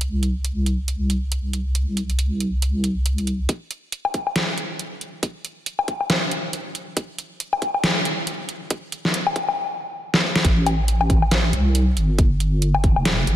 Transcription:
Already playing: wobble bass C2
0.01 closed hi-hat
0.23 closed hi-hat
0.45 closed hi-hat
0.66 closed hi-hat
0.88 closed hi-hat
1.10 closed hi-hat
1.32 closed hi-hat
1.53 closed hi-hat
1.75 closed hi-hat
1.97 closed hi-hat
2.10 closed hi-hat
2.19 closed hi-hat
2.40 closed hi-hat
2.62 closed hi-hat
2.84 closed hi-hat
3.06 closed hi-hat
3.18 closed hi-hat
3.27 closed hi-hat
3.49 kick, closed hi-hat
3.71 closed hi-hat
3.92 closed hi-hat
4.05 low woodblock
4.14 kick, closed hi-hat
4.27 low woodblock
4.36 snare, closed hi-hat
4.58 closed hi-hat
4.79 closed hi-hat
5.01 closed hi-hat
5.23 kick, closed hi-hat
5.45 closed hi-hat
5.66 closed hi-hat
5.79 low woodblock
5.88 kick, closed hi-hat
6.01 low woodblock
6.10 snare, closed hi-hat
6.31 closed hi-hat
6.53 closed hi-hat
6.75 closed hi-hat
6.97 kick, closed hi-hat
7.18 closed hi-hat
7.40 closed hi-hat
7.53 low woodblock
7.62 kick, closed hi-hat
7.74 low woodblock
7.84 snare, closed hi-hat
8.05 closed hi-hat
8.27 closed hi-hat
8.49 closed hi-hat
8.70 kick, closed hi-hat
8.92 closed hi-hat
9.05 snare
9.14 closed hi-hat
9.27 low woodblock
9.36 kick, closed hi-hat
9.49 low woodblock
10.14 snare
10.36 snare
10.45 wobble bass A1, kick, closed hi-hat
10.66 closed hi-hat, low woodblock
10.88 closed hi-hat
11.01 low woodblock
11.10 kick, closed hi-hat
11.22 low woodblock
11.31 snare, closed hi-hat
11.53 wobble bass C2, closed hi-hat
11.75 closed hi-hat
11.97 wobble bass G1, closed hi-hat
12.18 kick, closed hi-hat
12.40 closed hi-hat
12.62 closed hi-hat
12.74 low woodblock
12.84 kick, closed hi-hat
12.96 wobble bass E1, low woodblock
13.05 snare, closed hi-hat
13.27 wobble bass G1, closed hi-hat

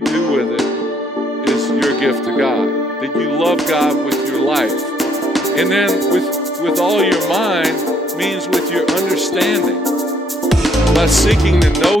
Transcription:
Already playing: synth stab A#3 D4 F4 G4 A4, string machine D4 D5
0.06 snare
0.15 fm electric piano C5
0.28 synth stab A#3 D4 F4 G4 A4
0.59 synth stab A#3 D4 F4 G4 A4, fm electric piano G4, snare
0.81 synth stab A#3 D4 F4 G4 A4
1.16 synth stab A#3 D4 F4 G4 A4
1.47 synth stab A#3 D4 F4 G4 A4, snare
1.69 synth stab A#3 D4 F4 G4 A4
1.82 snare
1.91 fm electric piano G4
2.04 synth stab A#3 D4 F4 G4 A4
2.26 fm electric piano F4
2.35 synth stab A#3 D4 F4 G4 A4
2.57 synth stab A#3 D4 F4 G4 A4
3.15 synth stab A#3 D4 F4 G4 A4
3.45 synth stab C4 D4 E4 G4 A#4, shaker
3.59 snare
3.67 fm electric piano C5, shaker
3.81 synth stab C4 D4 E4 G4 A#4, shaker
3.90 shaker
4.12 synth stab C4 D4 E4 G4 A#4, fm electric piano G4, snare, shaker
4.26 shaker
4.34 synth stab C4 D4 E4 G4 A#4, shaker
4.47 fm electric piano E4
4.56 fm electric piano E4, shaker
4.69 synth stab C4 D4 E4 G4 A#4, shaker
4.78 shaker
5.00 synth stab C4 D4 E4 G4 A#4, snare, shaker
5.13 shaker
5.22 synth stab C4 D4 E4 G4 A#4, shaker
5.35 snare
5.44 fm electric piano G4, shaker
5.57 synth stab C4 D4 E4 G4 A#4, fm electric piano G4, shaker
5.65 shaker
5.88 synth stab C4 D4 E4 G4 A#4, fm electric piano G4, shaker
6.01 fm electric piano G4, shaker
6.10 synth stab C4 D4 E4 G4 A#4, shaker
6.33 shaker
6.45 shaker
6.54 shaker
6.68 synth stab C4 D4 E4 G4 A#4
6.76 shaker
6.89 shaker
6.98 synth stab C4 D4 F4 A4 A#4, shaker
7.12 snare
7.21 fm electric piano C5, shaker
7.34 synth stab C4 D4 F4 A4 A#4, shaker
7.43 shaker
7.65 synth stab C4 D4 F4 A4 A#4, fm electric piano G4, snare, shaker
7.78 shaker
7.86 synth stab C4 D4 F4 A4 A#4, shaker
8.09 shaker
8.22 synth stab C4 D4 F4 A4 A#4, shaker
8.31 shaker
8.53 synth stab C4 D4 F4 A4 A#4, snare, shaker
8.66 shaker
8.75 synth stab C4 D4 F4 A4 A#4, shaker
8.88 snare
8.97 fm electric piano G4, shaker
9.10 synth stab C4 D4 F4 A4 A#4, shaker
9.18 shaker
9.32 fm electric piano F4
9.41 synth stab C4 D4 F4 A4 A#4, snare, shaker
9.55 shaker
9.63 synth stab C4 D4 F4 A4 A#4, shaker
9.85 synth stab C4 D4 F4 A4 A#4, shaker
9.99 shaker
10.07 shaker
10.30 shaker
10.43 synth stab C4 D4 F4 A4 A#4, shaker
10.51 detuned saw bass D1, synth stab C4 D4 E4 F4 A4, string machine D4 E5, kick, crash
10.65 snare, closed hi-hat
10.73 detuned saw bass A1, fm electric piano C5, closed hi-hat
10.87 synth stab C4 D4 E4 F4 A4, closed hi-hat
10.96 snare
11.09 closed hi-hat
11.18 synth stab C4 D4 E4 F4 A4, fm electric piano G4, snare, closed hi-hat
11.31 detuned saw bass D2, kick, closed hi-hat
11.40 synth stab C4 D4 E4 F4 A4, closed hi-hat
11.53 fm electric piano F4
11.62 detuned saw bass D1, fm electric piano F4, kick, closed hi-hat
11.75 synth stab C4 D4 E4 F4 A4, closed hi-hat
11.84 snare

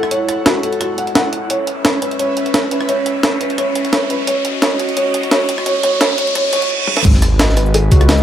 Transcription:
Already playing: analog synth pad E4 A4 F#5, felt piano F#4 A4 C#5, riser
0.03 cross-stick
0.11 felt piano C#5, closed hi-hat
0.29 cross-stick, closed hi-hat
0.46 felt piano F#4, snare, closed hi-hat
0.63 felt piano A4, closed hi-hat
0.73 closed hi-hat
0.81 felt piano F#4, cross-stick, closed hi-hat
0.98 felt piano F#5, closed hi-hat
1.07 closed hi-hat
1.15 felt piano F#5, snare, closed hi-hat
1.33 closed hi-hat
1.50 analog synth pad C#4 B4 E5, felt piano C#5, closed hi-hat
1.67 closed hi-hat
1.85 felt piano C#5, snare, closed hi-hat
2.02 felt piano B4, closed hi-hat
2.11 closed hi-hat
2.19 felt piano C#5, closed hi-hat
2.37 closed hi-hat
2.46 closed hi-hat
2.54 felt piano C#5, snare, closed hi-hat
2.71 felt piano B4, closed hi-hat
2.81 cross-stick
2.89 felt piano C#5, closed hi-hat
3.06 closed hi-hat
3.23 felt piano C#5, snare, closed hi-hat
3.41 felt piano B4, closed hi-hat
3.50 closed hi-hat
3.58 felt piano C#5, cross-stick, closed hi-hat
3.75 closed hi-hat
3.85 closed hi-hat
3.93 felt piano C#5, snare, closed hi-hat
4.10 felt piano B4, closed hi-hat
4.27 analog synth pad F#4 D#5, felt piano C#5, closed hi-hat
4.45 closed hi-hat
4.62 felt piano C#5, snare, closed hi-hat
4.79 closed hi-hat
4.89 closed hi-hat
4.97 felt piano C#5, closed hi-hat
5.14 closed hi-hat
5.23 closed hi-hat
5.31 felt piano C#5, snare, closed hi-hat
5.49 closed hi-hat
5.58 cross-stick
5.66 felt piano C#5, closed hi-hat
5.83 felt piano C#5, cross-stick, closed hi-hat
6.01 felt piano C#5, snare, closed hi-hat
6.18 felt piano C#5, closed hi-hat
6.27 closed hi-hat
6.35 felt piano C#5, cross-stick, closed hi-hat, reverse cymbal
6.53 felt piano C#5, closed hi-hat
6.62 closed hi-hat
6.87 high tom
6.97 snare
7.05 detuned saw bass G#1, analog synth pad G#3 F#4 B4, kick, closed hi-hat, crash, sub drop
7.14 snare
7.22 cross-stick, closed hi-hat, shaker
7.39 felt piano D#5, snare, closed hi-hat
7.49 snare
7.57 felt piano B4, cross-stick, closed hi-hat, shaker
7.66 shaker
7.74 felt piano G#4, closed hi-hat
7.91 detuned saw bass C#2, felt piano F#4, kick, closed hi-hat, shaker
8.01 cross-stick, closed hi-hat
8.09 felt piano D#5, snare, closed hi-hat
8.18 shaker

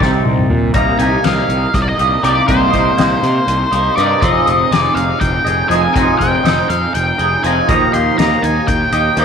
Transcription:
0.00 picked electric bass C2, clean electric guitar C3 G3 C4 D#4 G4 D5, kick, snare
0.26 picked electric bass C2, high tom
0.38 mid tom
0.50 picked electric bass A#2, mid tom
0.62 floor tom
0.74 picked electric bass C2, clean electric guitar C3 G3 A#3 D#4 G4 D#5, lead electric guitar A#5, kick, closed hi-hat
0.99 picked electric bass C2, clean electric guitar A#3 D#4 G4 D#5, lead electric guitar G#5, closed hi-hat
1.24 picked electric bass C2, clean electric guitar A#3 D#4 G4 D#5, lead electric guitar F5, snare, closed hi-hat
1.49 picked electric bass C2, closed hi-hat
1.74 picked electric bass C2, lead electric guitar D#5, kick, snare, closed hi-hat
1.82 lead electric guitar D5
1.89 lead electric guitar D#5
1.98 picked electric bass C2, clean electric guitar A#3 D#4 G4 D#5, closed hi-hat
2.23 picked electric bass C2, clean electric guitar C3 G3 A#3 D#4 G4 D#5, lead electric guitar D5, closed hi-hat
2.47 picked electric bass C2, clean electric guitar C3 G3 A#3 D#4 G4 D#5, lead electric guitar C5, kick, closed hi-hat
2.72 picked electric bass C2, clean electric guitar A#3 D#4 G4 D#5, kick, snare, closed hi-hat
2.97 picked electric bass C2, clean electric guitar A#3 D#4 G4 D#5, snare, closed hi-hat
3.23 picked electric bass C3, snare, closed hi-hat
3.47 picked electric bass C2, closed hi-hat
3.71 picked electric bass C2, clean electric guitar A#3 D#4 G4 D#5, closed hi-hat
3.96 picked electric bass G2, clean electric guitar C3 G3 A#3 D#4 G4 D#5, lead electric guitar D5, closed hi-hat
4.21 picked electric bass F1, clean electric guitar F3 C4 D#4 G#4 D#5, lead electric guitar D#5, kick, closed hi-hat
4.46 picked electric bass F1, clean electric guitar D#4 G#4 D#5, closed hi-hat
4.71 picked electric bass F1, clean electric guitar C4 D#4 G#4 D#5, lead electric guitar D5, snare, closed hi-hat
4.95 picked electric bass F1, lead electric guitar F5, closed hi-hat
5.20 picked electric bass F1, lead electric guitar G5, kick, closed hi-hat
5.45 picked electric bass F1, clean electric guitar D#4 G#4 D#5, closed hi-hat
5.69 picked electric bass F1, clean electric guitar F3 C4 D#4 G#4 D#5, lead electric guitar G#5, snare, closed hi-hat
5.94 picked electric bass F1, clean electric guitar F3 C4 D#4 G#4 D#5, lead electric guitar G#5, kick, closed hi-hat
6.19 picked electric bass F1, clean electric guitar D#4 G#4 D#5, lead electric guitar G5, kick, closed hi-hat
6.43 picked electric bass F1, clean electric guitar C4 D#4 G#4 D#5, snare, closed hi-hat
6.69 picked electric bass F2, lead electric guitar F5, closed hi-hat
6.94 picked electric bass F1, lead electric guitar G5, closed hi-hat
7.18 picked electric bass F1, clean electric guitar D#4 G#4 D#5, closed hi-hat
7.44 picked electric bass F1, clean electric guitar F3 C4 D#4 G#4 D#5, lead electric guitar G#5, closed hi-hat
7.68 picked electric bass D#2, clean electric guitar D#3 F3 A#3 D#4 G4 D#5, lead electric guitar A#5, kick, closed hi-hat
7.93 picked electric bass D#2, clean electric guitar A#3 D#4 G4 D#5, lead electric guitar C6, closed hi-hat
8.18 picked electric bass D#2, clean electric guitar A#3 D#4 G4 D#5, lead electric guitar A#5, snare, closed hi-hat
8.42 picked electric bass D#2, lead electric guitar G#5, closed hi-hat
8.68 picked electric bass D#2, lead electric guitar G5, kick, closed hi-hat
8.92 picked electric bass D#2, clean electric guitar A#3 D#4 G4 D#5, closed hi-hat
9.17 picked electric bass D#2, clean electric guitar D#3 F3 A#3 D#4 G4 D#5, closed hi-hat

